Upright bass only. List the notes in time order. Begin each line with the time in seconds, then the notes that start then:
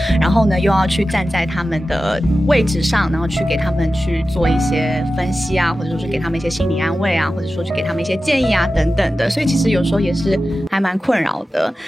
0.09 C#2
1.88 C#2
2.23 C2
3.33 C2
4.42 B1
5.49 A#1
6.59 F#2
8.40 B1
8.74 A#1
10.51 C#2